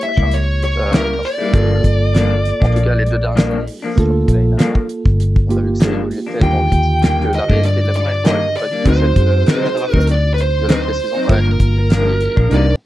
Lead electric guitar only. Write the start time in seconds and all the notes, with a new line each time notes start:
0.03 E5
0.34 C#5
0.64 C#5
0.95 A#4
1.25 D5
6.43 G5
7.35 D#5
7.66 D5
7.96 D5
8.27 D#5
8.57 D5
8.89 C5
9.50 C5
9.92 A#4
10.12 D5
10.34 B4
10.41 C5
10.72 C5
11.33 A#4
12.54 D5